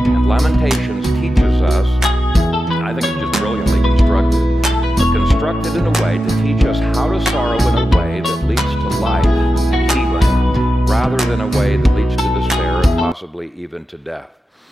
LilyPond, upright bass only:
\new Staff \with { instrumentName = "Upright bass" } { \clef bass \time 4/4 \key e \major \tempo 4 = 91 b,,8. b,,8 r16 cis,8 b,,4. e,8~ | e,8. cis,8. b,,2 e,,8 | a,,8. a,,8 r16 a,,8 a,,4. b,,8 | e,8. cis,8. b,,2 b,,8 |
b,,8. b,,8 r16 cis,8 b,,4. e,8 | }